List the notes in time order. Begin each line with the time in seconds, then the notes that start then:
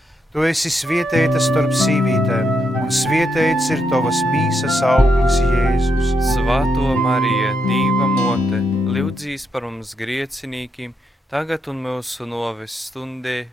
0.85 D5
1.15 C3 E4
1.48 D4
1.79 G3 E5
2.10 A2
2.42 A#2
2.75 C3 G5
3.06 D3 F4 A5
3.40 C4
3.71 F3 A#5
4.02 F4 A5
4.34 A2
4.67 C4 F5
4.98 F1 F3 G4
5.32 F4
5.64 C4 G5
5.97 G4
6.27 C3 A5
6.62 F4 A#5
6.96 C3 E4 C6
7.30 C4
7.63 G3
7.99 D4
8.17 E4
8.35 G2
8.72 C4